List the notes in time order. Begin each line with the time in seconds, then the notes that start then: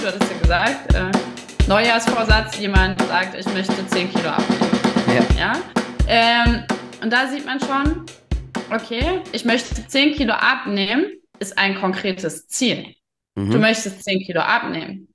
0.09 closed hi-hat
0.21 finger snap, snare, closed hi-hat
0.33 snare
0.44 kick, closed hi-hat
0.66 closed hi-hat
0.90 kick, closed hi-hat
1.13 finger snap, snare, closed hi-hat
1.37 closed hi-hat
1.48 closed hi-hat
1.60 kick, closed hi-hat
1.84 snare, closed hi-hat
2.07 finger snap, snare, closed hi-hat
2.19 snare
2.30 kick, closed hi-hat
2.52 closed hi-hat
2.76 kick, closed hi-hat
2.98 finger snap, snare, closed hi-hat
3.23 closed hi-hat
3.46 snare
3.69 snare
3.92 finger snap, snare
4.15 snare
4.38 snare
4.49 snare
4.61 snare
4.73 snare
4.84 finger snap, snare
4.96 snare
5.08 snare
5.19 snare
5.30 kick, closed hi-hat
5.54 snare, closed hi-hat
5.76 finger snap, snare, closed hi-hat
5.99 kick, closed hi-hat
6.22 closed hi-hat
6.46 kick, closed hi-hat
6.69 finger snap, snare, closed hi-hat
6.92 closed hi-hat
7.16 closed hi-hat
7.39 closed hi-hat
7.62 finger snap, snare, closed hi-hat
7.85 kick, closed hi-hat
8.07 closed hi-hat
8.31 kick, closed hi-hat
8.54 finger snap, snare, closed hi-hat
8.78 closed hi-hat
9.01 kick, closed hi-hat
9.25 snare, closed hi-hat
9.48 finger snap, snare, closed hi-hat
9.71 kick, closed hi-hat
9.94 closed hi-hat
10.18 kick, closed hi-hat
10.41 finger snap, snare, closed hi-hat
10.65 closed hi-hat
10.88 closed hi-hat
11.11 closed hi-hat
11.34 finger snap, snare, closed hi-hat
11.46 snare
11.57 kick, closed hi-hat
11.80 closed hi-hat
12.03 kick, closed hi-hat
12.27 finger snap, snare
12.50 snare
12.62 snare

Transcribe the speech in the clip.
Du hattest ja gesagt, äh, Neujahrsvorsatz, jemand sagt, ich möchte 10 Kilo abnehmen. Ja. Ja. Ähm, und da sieht man schon, okay, ich möchte 10 Kilo abnehmen, ist ein konkretes Ziel. Mhm. Du möchtest 10 Kilo abnehmen.